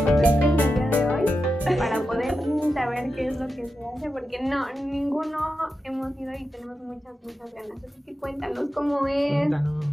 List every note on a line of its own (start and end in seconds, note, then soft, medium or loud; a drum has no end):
0.00 0.12 E3 medium
0.00 0.58 A3 medium
0.00 1.09 A4 medium
0.00 0.79 B4 medium
0.00 0.25 D5 medium
0.07 0.22 D2 loud
0.07 0.91 D3 medium
0.24 0.66 D2 medium
0.24 0.41 F5 loud
0.24 shaker medium
0.41 1.92 F4 medium
0.41 0.73 D5 medium
0.58 2.58 A3 medium
0.58 1.33 E4 medium
0.58 shaker medium
0.76 1.17 A1 medium
0.92 1.31 D3 medium
0.92 1.84 B4 medium
0.92 shaker medium
1.10 2.41 A4 medium
1.27 1.54 F2 medium
1.27 2.10 F3 medium
1.27 shaker medium
1.44 2.61 G4 medium
1.44 1.78 C5 loud
1.61 1.80 C2 medium
1.61 2.72 D5 medium
1.61 shaker medium
1.76 2.06 F2 loud
1.76 2.61 C4 medium
1.76 1.94 B4 medium
1.94 2.29 A4 loud
1.94 3.12 C5 medium
1.94 shaker medium
2.11 2.26 F2 medium
2.11 2.95 F3 medium
2.26 2.70 F2 medium
2.26 2.45 C5 loud
2.26 shaker medium
2.44 2.72 A4 loud
2.44 3.77 A4 medium
2.62 3.70 C4 medium
2.62 4.03 G4 medium
2.62 shaker medium
2.71 2.79 G4 medium
2.78 3.21 C2 medium
2.78 3.13 F4 medium
2.96 3.35 F3 medium
2.96 4.07 D5 medium
2.96 shaker medium
3.13 3.30 G4 medium
3.13 3.70 C5 medium
3.29 3.58 D2 medium
3.29 4.13 D3 medium
3.29 4.95 F4 medium
3.29 shaker medium
3.47 4.55 E5 medium
3.47 shaker soft
3.56 shaker soft
3.64 3.81 A1 medium
3.64 4.87 B4 medium
3.64 shaker medium
3.81 4.09 D2 loud
3.81 4.66 A3 medium
3.98 5.16 A4 medium
3.98 shaker medium
4.14 4.29 D2 loud
4.14 4.99 D3 medium
4.14 shaker soft
4.32 4.74 D2 loud
4.32 shaker medium
4.49 6.01 F4 medium
4.49 shaker soft
4.57 shaker soft
4.66 6.66 A3 medium
4.66 5.70 E5 medium
4.66 shaker medium
4.83 5.25 A1 medium
5.00 5.39 D3 medium
5.00 6.23 B4 medium
5.00 shaker medium
5.17 6.49 A4 medium
5.17 shaker soft